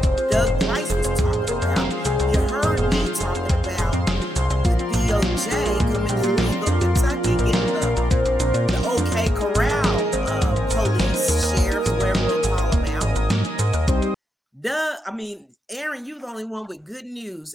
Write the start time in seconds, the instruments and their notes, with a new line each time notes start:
Already playing: analog synth pad C5
0.03 analog synth bass F1, synth arpeggio sound C4, analog synth pad G#4 F5 C6, soft synth lead C5, kick, closed hi-hat, shaker
0.18 synth arpeggio sound F4, closed hi-hat, shaker
0.32 analog synth bass F1, synth arpeggio sound G#4, closed hi-hat, mid tom, shaker
0.47 analog synth bass F1, synth arpeggio sound F5, closed hi-hat, shaker
0.61 analog synth bass F1, synth arpeggio sound C4, soft synth lead G#4, snare, closed hi-hat, shaker
0.75 synth arpeggio sound F4, closed hi-hat, shaker
0.90 analog synth bass F1, soft synth lead G#4, synth arpeggio sound G#4, shaker
1.04 analog synth bass F1, synth arpeggio sound C5, closed hi-hat, shaker
1.19 analog synth bass F2, synth arpeggio sound C4, kick, closed hi-hat, mid tom, shaker
1.33 analog synth bass F1, synth arpeggio sound F4, closed hi-hat, shaker
1.48 analog synth bass F1, synth arpeggio sound G#4, soft synth lead A#4, closed hi-hat, shaker
1.62 analog synth bass F2, synth arpeggio sound C5, closed hi-hat, shaker
1.76 analog synth bass F1, synth arpeggio sound C4, soft synth lead A#4, snare, closed hi-hat, shaker
1.91 synth arpeggio sound F4, closed hi-hat, shaker
2.05 analog synth bass C2, soft synth lead G#4, synth arpeggio sound G#4, closed hi-hat, shaker
2.20 analog synth bass C2, synth arpeggio sound C5, closed hi-hat, shaker
2.34 analog synth bass F1, synth arpeggio sound C4, kick, closed hi-hat, shaker
2.49 synth arpeggio sound F4, closed hi-hat, shaker
2.63 analog synth bass F1, synth arpeggio sound G#4, closed hi-hat, mid tom, shaker
2.77 analog synth bass F1, synth arpeggio sound F5, closed hi-hat, shaker
2.92 analog synth bass F1, synth arpeggio sound C4, snare, closed hi-hat, shaker
3.06 synth arpeggio sound F4, closed hi-hat, shaker
3.21 analog synth bass F1, synth arpeggio sound G#4, shaker
3.35 analog synth bass F1, synth arpeggio sound C5, closed hi-hat, shaker
3.49 analog synth bass F2, synth arpeggio sound C4, kick, closed hi-hat, shaker
3.64 analog synth bass F1, synth arpeggio sound F4, closed hi-hat, shaker
3.78 analog synth bass F1, synth arpeggio sound G#4, closed hi-hat, mid tom, shaker
3.93 analog synth bass F2, synth arpeggio sound C4, closed hi-hat, shaker
4.07 analog synth bass F1, synth arpeggio sound G#4, snare, closed hi-hat, shaker
4.22 synth arpeggio sound F4, closed hi-hat, shaker
4.36 analog synth bass C2, synth arpeggio sound C5, closed hi-hat, shaker
4.50 analog synth bass C2, synth arpeggio sound C4, closed hi-hat, shaker
4.65 analog synth bass A#1, synth arpeggio sound A#3, soft synth lead F4, analog synth pad A#4 D5 F5, kick, closed hi-hat, shaker
4.79 synth arpeggio sound C4, closed hi-hat, shaker
4.94 analog synth bass A#1, synth arpeggio sound D4, closed hi-hat, mid tom, shaker
5.08 analog synth bass A#1, synth arpeggio sound A#4, closed hi-hat, shaker
5.22 analog synth bass A#1, synth arpeggio sound A#3, soft synth lead F4, snare, closed hi-hat, shaker
5.37 synth arpeggio sound C4, closed hi-hat, shaker
5.51 analog synth bass A#1, synth arpeggio sound D4, soft synth lead G#4, shaker
5.66 analog synth bass A#1, synth arpeggio sound F4, closed hi-hat, shaker
5.80 analog synth bass A#2, synth arpeggio sound A#3, kick, closed hi-hat, mid tom, shaker
5.95 analog synth bass A#1, synth arpeggio sound C4, closed hi-hat, shaker
6.09 analog synth bass A#1, synth arpeggio sound D4, soft synth lead G4, closed hi-hat, shaker
6.24 analog synth bass A#2, synth arpeggio sound F4, closed hi-hat, shaker
6.38 analog synth bass A#1, synth arpeggio sound A#3, soft synth lead F4, snare, closed hi-hat, shaker
6.52 synth arpeggio sound C4, closed hi-hat, shaker
6.67 analog synth bass F2, synth arpeggio sound D4, closed hi-hat, shaker
6.81 analog synth bass F2, synth arpeggio sound F4, closed hi-hat, shaker
6.95 analog synth bass A#1, synth arpeggio sound A#3, soft synth lead F4, kick, closed hi-hat, shaker
7.10 synth arpeggio sound C4, closed hi-hat, shaker
7.24 analog synth bass A#1, synth arpeggio sound D4, closed hi-hat, mid tom, shaker
7.39 analog synth bass A#1, synth arpeggio sound A#4, closed hi-hat, shaker
7.53 analog synth bass A#1, synth arpeggio sound A#3, soft synth lead A#4, snare, closed hi-hat, shaker
7.68 synth arpeggio sound C4, closed hi-hat, shaker
7.82 analog synth bass A#1, synth arpeggio sound D4, shaker
7.97 analog synth bass A#1, synth arpeggio sound F4, closed hi-hat, shaker
8.11 analog synth bass A#2, synth arpeggio sound A#3, soft synth lead C5, kick, closed hi-hat, shaker
8.25 analog synth bass A#1, synth arpeggio sound C4, closed hi-hat, shaker
8.40 analog synth bass A#1, synth arpeggio sound D4, closed hi-hat, shaker
8.54 analog synth bass A#2, synth arpeggio sound F4, closed hi-hat, shaker
8.68 analog synth bass A#1, synth arpeggio sound A#3, snare, closed hi-hat, shaker
8.83 synth arpeggio sound C4, closed hi-hat, shaker
8.97 analog synth bass F2, synth arpeggio sound D4, closed hi-hat, shaker
9.12 analog synth bass F2, synth arpeggio sound F4, closed hi-hat, shaker
9.26 analog synth bass G#1, synth arpeggio sound A#3, soft synth lead G#4, analog synth pad D#5 G#5 D#6, kick, closed hi-hat, shaker
9.41 synth arpeggio sound D#4, closed hi-hat, shaker
9.55 analog synth bass G#1, synth arpeggio sound G#4, closed hi-hat, mid tom, shaker
9.70 analog synth bass G#1, synth arpeggio sound D#5, closed hi-hat, shaker
9.84 analog synth bass G#1, synth arpeggio sound A#3, soft synth lead G#4, snare, closed hi-hat, shaker
9.98 synth arpeggio sound D#4, closed hi-hat, shaker
10.13 analog synth bass G#1, synth arpeggio sound G#4, soft synth lead C5, shaker
10.27 analog synth bass G#1, synth arpeggio sound A#4, closed hi-hat, shaker
10.42 analog synth bass G#2, synth arpeggio sound A#3, kick, closed hi-hat, mid tom, shaker
10.56 analog synth bass G#1, synth arpeggio sound D#4, closed hi-hat, shaker
10.71 analog synth bass G#1, synth arpeggio sound G#4, closed hi-hat, shaker
10.85 analog synth bass G#2, synth arpeggio sound A#4, closed hi-hat, shaker
10.99 analog synth bass G#1, synth arpeggio sound A#3, snare, closed hi-hat, shaker
11.14 synth arpeggio sound D#4, closed hi-hat, shaker
11.28 analog synth bass D#2, synth arpeggio sound G#4, soft synth lead A#4, closed hi-hat, shaker
11.43 analog synth bass D#2, synth arpeggio sound A#4, closed hi-hat, shaker
11.57 analog synth bass G#1, synth arpeggio sound A#3, kick, closed hi-hat, shaker
11.72 synth arpeggio sound D#4, closed hi-hat, shaker
11.86 analog synth bass G#1, synth arpeggio sound G#4, closed hi-hat, mid tom, shaker
12.00 analog synth bass G#1, synth arpeggio sound D#5, closed hi-hat, shaker
12.15 analog synth bass G#1, synth arpeggio sound A#3, snare, closed hi-hat, shaker
12.29 synth arpeggio sound D#4, closed hi-hat, shaker
12.44 analog synth bass G#1, synth arpeggio sound G#4, closed hi-hat, shaker
12.58 analog synth bass G#1, synth arpeggio sound A#4, closed hi-hat, shaker
12.72 analog synth bass D#1, synth arpeggio sound A#3, kick, closed hi-hat, shaker
12.87 analog synth bass G#1, synth arpeggio sound D#4, closed hi-hat, shaker
13.01 analog synth bass G#1, synth arpeggio sound G#4, closed hi-hat, mid tom, shaker
13.16 analog synth bass G#1, synth arpeggio sound A#4, closed hi-hat, shaker
13.30 analog synth bass G#2, synth arpeggio sound A#3, snare, closed hi-hat, shaker
13.45 synth arpeggio sound D#4, closed hi-hat, shaker
13.59 analog synth bass G#2, synth arpeggio sound G#4, closed hi-hat, shaker
13.73 analog synth bass D#2, synth arpeggio sound A#4, closed hi-hat, shaker
13.88 analog synth bass C2, analog polysynth G3 C4 D#4 C5, synth arpeggio sound C4, soft synth lead G4, analog synth pad C5 G5, kick, closed hi-hat, shaker
14.02 synth arpeggio sound D#4, closed hi-hat, shaker